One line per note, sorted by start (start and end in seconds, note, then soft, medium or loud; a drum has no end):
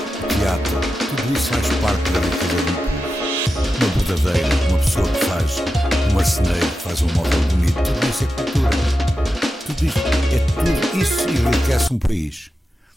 0.00 2.73 A3 medium
0.00 0.62 D#4 medium
0.00 2.73 C#5 medium
0.00 riser medium
0.05 snare soft
0.13 snare soft
0.13 closed hi-hat medium
0.22 0.38 C#4 medium
0.22 0.38 F4 medium
0.22 0.38 G#4 medium
0.22 0.38 A4 medium
0.22 0.38 D#5 medium
0.31 0.65 C#2 medium
0.31 snare loud
0.31 snare medium
0.31 closed hi-hat medium
0.40 0.73 C#4 medium
0.40 0.73 F4 medium
0.40 0.73 G#4 medium
0.40 0.73 A4 medium
0.40 0.73 D#5 loud
0.40 snare soft
0.40 closed hi-hat soft
0.48 closed hi-hat medium
0.65 0.82 C#2 loud
0.65 2.74 C#4 medium
0.65 snare medium
0.65 closed hi-hat medium
0.75 0.82 C#4 medium
0.75 0.82 F4 medium
0.75 0.82 G#4 medium
0.75 0.82 A4 medium
0.75 0.82 D#5 medium
0.83 0.92 G#1 medium
0.83 snare medium
0.83 snare soft
0.83 closed hi-hat medium
0.93 snare medium
0.93 closed hi-hat soft
1.01 snare loud
1.01 snare medium
1.01 closed hi-hat loud
1.01 closed hi-hat medium
1.10 snare soft
1.18 snare medium
1.18 closed hi-hat medium
1.18 open hi-hat medium
1.28 closed hi-hat soft
1.36 1.45 C#2 loud
1.36 snare medium
1.36 closed hi-hat medium
1.36 closed hi-hat loud
1.45 snare medium
1.53 2.05 C#2 loud
1.53 snare medium
1.53 closed hi-hat medium
1.62 2.13 C#4 medium
1.62 2.13 F4 medium
1.62 2.13 G#4 medium
1.62 2.14 A4 medium
1.62 2.14 D#5 medium
1.62 snare medium
1.71 snare loud
1.71 snare medium
1.71 closed hi-hat loud
1.81 snare medium
1.81 closed hi-hat soft
1.89 snare medium
1.89 closed hi-hat medium
1.98 closed hi-hat soft
2.06 2.22 C#2 loud
2.06 snare medium
2.06 closed hi-hat medium
2.15 2.74 C#4 loud
2.15 2.74 F4 medium
2.15 2.75 G#4 medium
2.15 2.75 A4 medium
2.15 2.75 D#5 loud
2.15 snare medium
2.23 2.32 G#1 medium
2.23 snare soft
2.23 snare loud
2.23 closed hi-hat medium
2.33 snare medium
2.33 closed hi-hat soft
2.41 snare medium
2.41 snare loud
2.41 closed hi-hat loud
2.41 closed hi-hat medium
2.51 snare medium
2.51 closed hi-hat soft
2.59 snare loud
2.59 closed hi-hat medium
2.68 snare medium
2.68 closed hi-hat soft
2.76 2.81 C#4 medium
2.76 2.81 F4 medium
2.76 2.81 G#4 medium
2.76 2.81 A4 medium
2.76 2.81 D#5 loud
2.76 reverse cymbal medium
3.03 3.18 C#4 medium
3.03 3.19 F4 medium
3.03 3.19 G#4 medium
3.03 3.19 A4 medium
3.03 3.19 D#5 medium
3.20 3.45 C#4 medium
3.20 3.46 F4 medium
3.20 3.46 G#4 medium
3.20 3.46 A4 medium
3.20 3.46 D#5 loud
3.47 3.63 C#2 loud
3.47 kick loud
3.47 closed hi-hat medium
3.47 crash loud
3.55 3.62 C#4 medium
3.55 3.63 F4 medium
3.55 3.63 G#4 medium
3.55 3.63 C5 medium
3.55 3.63 D#5 medium
3.63 3.73 G#1 medium
3.63 snare medium
3.63 closed hi-hat medium
3.74 snare medium
3.74 closed hi-hat soft
3.82 snare loud
3.82 closed hi-hat loud
3.82 closed hi-hat medium
3.91 snare soft
3.99 closed hi-hat medium
3.99 open hi-hat medium
4.09 snare soft
4.09 closed hi-hat soft
4.17 4.25 C#2 loud
4.17 closed hi-hat medium
4.17 closed hi-hat loud
4.26 snare soft
4.34 4.86 C#2 loud
4.34 4.42 C#5 medium
4.34 kick loud
4.34 snare medium
4.34 closed hi-hat medium
4.43 4.94 C#4 medium
4.43 4.94 F4 medium
4.43 4.94 G#4 medium
4.43 4.94 C5 medium
4.43 4.59 D#5 medium
4.43 4.95 D#5 medium
4.43 snare medium
4.43 snare soft
4.52 snare loud
4.52 closed hi-hat loud
4.52 closed hi-hat medium
4.61 4.82 C#5 medium
4.61 snare medium
4.61 snare soft
4.61 closed hi-hat soft
4.69 closed hi-hat medium
4.78 closed hi-hat soft
4.87 5.03 C#2 loud
4.87 kick loud
4.87 closed hi-hat medium
4.95 5.55 C#4 loud
4.95 5.55 F4 medium
4.95 5.55 G#4 medium
4.95 5.56 C5 medium
4.95 5.56 D#5 loud
5.05 5.13 G#1 medium
5.05 snare soft
5.05 closed hi-hat medium
5.13 5.35 C#5 medium
5.13 snare soft
5.13 closed hi-hat soft
5.22 snare loud
5.22 closed hi-hat medium
5.40 kick medium
5.40 closed hi-hat medium
5.49 closed hi-hat soft
5.57 5.62 C#4 medium
5.57 5.62 F4 medium
5.57 5.62 G#4 medium
5.57 5.62 C5 medium
5.57 5.62 D#5 loud
5.57 closed hi-hat loud
5.57 closed hi-hat medium
5.66 snare soft
5.66 snare medium
5.74 5.91 F5 medium
5.74 kick loud
5.74 snare soft
5.74 closed hi-hat medium
5.83 6.34 C#4 medium
5.83 6.34 F4 medium
5.83 6.34 G#4 medium
5.83 6.35 C5 medium
5.83 6.35 F5 loud
5.91 6.26 C#2 medium
5.91 5.98 D#5 medium
5.91 snare loud
5.91 closed hi-hat medium
5.91 closed hi-hat loud
6.01 6.07 D#5 medium
6.01 snare soft
6.01 closed hi-hat soft
6.09 closed hi-hat medium
6.19 snare medium
6.27 6.43 C#2 loud
6.27 kick loud
6.27 closed hi-hat medium
6.36 6.43 C#4 medium
6.36 6.43 F4 medium
6.36 6.43 G#4 medium
6.36 6.44 C5 medium
6.36 6.44 D#5 medium
6.44 6.53 G#1 medium
6.44 snare medium
6.44 closed hi-hat medium
6.54 snare medium
6.54 closed hi-hat soft
6.62 snare loud
6.62 closed hi-hat medium
6.71 snare soft
6.79 closed hi-hat medium
6.79 open hi-hat medium
6.89 snare soft
6.89 closed hi-hat soft
6.97 7.06 C#2 loud
6.97 closed hi-hat medium
7.07 snare medium
7.15 7.66 C#2 loud
7.15 kick loud
7.15 closed hi-hat medium
7.23 7.74 C#4 medium
7.23 7.74 F4 medium
7.23 7.75 G#4 medium
7.23 7.75 C5 medium
7.23 7.75 D#5 medium
7.23 snare medium
7.23 snare soft
7.32 snare loud
7.32 closed hi-hat medium
7.32 closed hi-hat loud
7.41 snare medium
7.41 snare soft
7.41 closed hi-hat soft
7.50 closed hi-hat medium
7.59 closed hi-hat soft
7.68 7.84 C#2 loud
7.68 kick loud
7.68 closed hi-hat medium
7.76 8.35 C#4 loud
7.76 8.36 F4 medium
7.76 8.36 G#4 medium
7.76 8.36 C5 medium
7.76 8.36 D#5 loud
7.85 7.94 G#1 medium
7.85 snare soft
7.85 closed hi-hat medium
7.95 snare soft
7.95 closed hi-hat soft
8.03 snare loud
8.03 closed hi-hat medium
8.12 closed hi-hat soft
8.20 kick medium
8.20 closed hi-hat medium
8.29 closed hi-hat soft
8.37 8.42 C#4 medium
8.37 8.42 F4 medium
8.37 8.43 G#4 medium
8.37 8.43 C5 medium
8.37 8.43 D#5 loud
8.37 closed hi-hat medium
8.47 snare soft
8.47 snare medium
8.55 kick loud
8.55 snare soft
8.55 closed hi-hat medium
8.64 9.07 C#2 medium
8.64 9.07 C#4 medium
8.64 9.07 F4 medium
8.64 9.07 G#4 medium
8.64 9.07 C5 medium
8.64 9.08 F5 loud
8.72 snare loud
8.72 snare medium
8.72 closed hi-hat medium
8.77 snare loud
8.77 closed hi-hat medium
8.82 kick medium
8.82 snare medium
8.82 closed hi-hat soft
8.82 closed hi-hat medium
8.86 snare loud
8.86 closed hi-hat medium
8.90 closed hi-hat medium
9.00 snare medium
9.07 9.24 C#2 loud
9.07 kick loud
9.07 closed hi-hat medium
9.17 9.24 C#4 medium
9.17 9.24 F4 medium
9.17 9.24 G#4 medium
9.17 9.24 A4 medium
9.17 9.24 D#5 medium
9.25 9.34 G#1 medium
9.25 snare medium
9.25 closed hi-hat medium
9.35 snare medium
9.35 closed hi-hat soft
9.43 snare loud
9.43 closed hi-hat medium
9.43 closed hi-hat loud
9.53 snare soft
9.60 closed hi-hat medium
9.60 open hi-hat medium
9.70 snare soft
9.70 closed hi-hat soft
9.77 9.87 C#2 loud
9.77 closed hi-hat medium
9.86 snare medium
9.96 10.47 C#2 loud
9.96 10.03 C#5 medium
9.96 kick loud
9.96 snare loud
9.96 closed hi-hat medium
10.04 10.55 C#4 medium
10.04 10.55 F4 medium
10.04 10.55 G#4 medium
10.04 10.56 A4 medium
10.04 10.21 D#5 medium
10.04 10.56 D#5 medium
10.04 snare medium
10.04 snare soft
10.13 snare loud
10.13 closed hi-hat medium
10.23 10.43 C#5 medium
10.23 snare medium
10.23 snare soft
10.23 closed hi-hat soft
10.31 closed hi-hat medium
10.40 closed hi-hat soft
10.48 10.64 C#2 loud
10.48 kick loud
10.48 closed hi-hat medium
10.56 11.16 C#4 loud
10.56 11.16 F4 medium
10.56 11.16 G#4 medium
10.56 11.17 A4 medium
10.56 11.17 D#5 loud
10.66 10.74 G#1 medium
10.66 10.87 G#4 medium
10.66 snare soft
10.66 closed hi-hat medium
10.75 snare soft
10.75 closed hi-hat soft
10.83 snare loud
10.83 closed hi-hat medium
11.01 11.08 G#4 medium
11.01 kick medium
11.01 closed hi-hat medium
11.10 11.46 F4 medium
11.10 closed hi-hat soft
11.18 11.23 C#4 medium
11.18 11.23 F4 medium
11.18 11.23 G#4 medium
11.18 11.23 A4 medium
11.18 11.24 D#5 loud
11.18 closed hi-hat medium
11.28 snare soft
11.28 snare medium
11.36 kick loud
11.36 snare soft
11.36 closed hi-hat medium
11.44 11.88 C#4 medium
11.44 11.88 F4 medium
11.44 11.88 G#4 medium
11.44 11.88 A4 medium
11.44 11.88 F5 loud
11.53 11.87 C#2 medium
11.53 snare loud
11.53 closed hi-hat loud
11.53 closed hi-hat medium
11.63 snare soft
11.63 closed hi-hat soft
11.71 closed hi-hat medium
11.81 snare medium